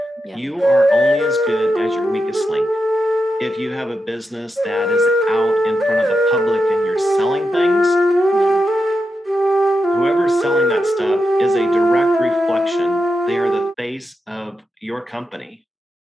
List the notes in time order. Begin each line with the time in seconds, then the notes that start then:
0.60 C#5
0.89 D5
1.18 A#4
1.46 A4
1.76 F4
2.04 G4
2.33 A4
2.41 G4
2.47 A4
4.56 C#5
4.64 A#4
5.22 A4
5.81 D5
6.09 A#4
6.38 A4
6.96 G4
7.53 F4
8.11 G4
8.68 A4
9.26 G4
9.84 F4
10.41 A#4
10.70 A4
10.77 G4
10.84 A4
10.99 F#4
11.11 G4
11.56 F4
12.14 E4
12.71 F4
13.29 G4